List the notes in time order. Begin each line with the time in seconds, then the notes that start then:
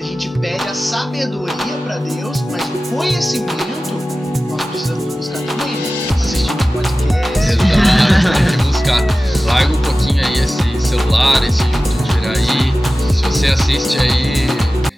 Already playing: D3 B3 F#4 A4, impact
0.35 mid tom
0.60 clap
1.49 clap
1.60 clap
2.10 B3 G#5, shaker
2.24 shaker
2.35 mid tom, shaker
2.49 D4, shaker
2.60 clap, shaker
2.74 F#4, shaker
2.84 shaker
2.99 A4, shaker
3.10 mid tom, shaker
3.24 shaker
3.35 F#3, shaker
3.49 clap, shaker
3.60 F#4, clap, shaker
3.74 shaker
3.85 F#3, shaker
3.99 shaker
4.10 B3, shaker
4.24 shaker
4.35 mid tom, shaker
4.49 D4, shaker
4.60 clap, shaker
4.74 F#4, shaker
4.85 mid tom, shaker
4.99 A4, shaker
5.10 reverse cymbal, shaker
5.24 shaker
5.35 D4, shaker
5.49 clap, shaker
5.60 D4, clap, shaker
5.74 B4, shaker
5.85 A3, shaker
6.00 shaker
6.10 B1 D3 A3 B3 F#4, kick, clap, closed hi-hat, muted conga, shaker
6.24 closed hi-hat, high conga, shaker
6.35 B1, open hi-hat, muted conga, shaker
6.49 D4, clap, closed hi-hat, shaker
6.60 B1, kick, clap, closed hi-hat, muted conga, high conga, shaker
6.74 F#4, shaker
6.85 clap, open hi-hat, low conga, shaker
6.99 A4, closed hi-hat, muted conga, shaker
7.10 F#5, kick, closed hi-hat, low conga, shaker
7.24 clap, muted conga, shaker
7.35 F#1 F#3 E5, mid tom, open hi-hat, high conga, shaker
7.49 kick, closed hi-hat, muted conga, shaker
7.60 F#4 E5, kick, clap, closed hi-hat, shaker
7.74 F#1, closed hi-hat, low conga, shaker
7.84 A1 F#3, open hi-hat, muted conga, high conga, shaker
7.98 clap, closed hi-hat, mid tom, low conga, shaker
8.10 B1 B3, kick, closed hi-hat, muted conga, shaker
8.24 closed hi-hat, high conga, shaker
8.35 B1, clap, open hi-hat, muted conga, shaker
8.49 D4, closed hi-hat, shaker
8.59 B1, kick, clap, closed hi-hat, muted conga, high conga, shaker
8.74 F#4 E5, clap, shaker
8.85 mid tom, open hi-hat, low conga, shaker
8.99 A4, closed hi-hat, muted conga, shaker
9.10 kick, clap, closed hi-hat, shaker
9.24 B1, muted conga, shaker
9.34 B1 F#3, open hi-hat, high conga, low conga, shaker
9.49 kick, clap, closed hi-hat, mid tom, muted conga, shaker
9.60 F#4, kick, clap, closed hi-hat, shaker
9.74 B1, closed hi-hat, shaker
9.84 F#3, clap, open hi-hat, muted conga, shaker
9.99 closed hi-hat, mid tom, high conga, shaker
10.10 B1 B3, kick, closed hi-hat, muted conga, shaker
10.24 clap, closed hi-hat, high conga, shaker
10.34 B1, open hi-hat, muted conga, shaker
10.49 D4, closed hi-hat, shaker
10.59 B1, kick, clap, closed hi-hat, muted conga, high conga, shaker
10.74 F#4, shaker
10.84 open hi-hat, low conga, shaker
10.98 A4, clap, closed hi-hat, muted conga, shaker
11.10 kick, closed hi-hat, low conga, shaker
11.24 muted conga, shaker
11.35 F#1 F#3, clap, mid tom, open hi-hat, high conga, shaker
11.49 kick, closed hi-hat, muted conga, shaker
11.60 F#4, kick, clap, closed hi-hat, shaker
11.74 F#1, clap, closed hi-hat, low conga, shaker
11.85 A1 F#3, open hi-hat, muted conga, high conga, shaker
11.99 closed hi-hat, mid tom, low conga, shaker
12.10 B1 B3, kick, clap, closed hi-hat, muted conga, shaker
12.24 closed hi-hat, high conga, shaker
12.35 B1, open hi-hat, muted conga, shaker
12.49 D4, clap, closed hi-hat, shaker
12.60 B1, kick, clap, closed hi-hat, muted conga, high conga, shaker
12.74 F#4, shaker
12.85 clap, mid tom, open hi-hat, low conga, shaker
12.99 A4, closed hi-hat, muted conga, shaker
13.09 kick, closed hi-hat, shaker
13.24 B1, clap, closed hi-hat, muted conga, shaker
13.35 B1 D4, open hi-hat, high conga, low conga, shaker
13.49 kick, closed hi-hat, mid tom, muted conga, shaker
13.60 D4, kick, clap, closed hi-hat, shaker
13.73 B4, closed hi-hat, shaker
13.85 A3, open hi-hat, muted conga, shaker
13.99 B1, clap, closed hi-hat, mid tom, high conga, shaker
14.10 B1 B3 E4, kick, clap, closed hi-hat, muted conga, shaker
14.24 closed hi-hat, high conga, shaker
14.35 B1, open hi-hat, muted conga, shaker
14.49 D4, clap, closed hi-hat, high bongo, low bongo, shaker
14.60 B1, kick, clap, closed hi-hat, muted conga, high conga, shaker
14.74 F#4, shaker
14.85 clap, open hi-hat, low conga, shaker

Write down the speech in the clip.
A gente pede a sabedoria para Deus, mas o conhecimento nós precisamos buscar também, né? Assistir nos podcasts. Exato, tem que buscar. Larga um pouquinho aí esse celular, esse youtuber aí. Se você assiste aí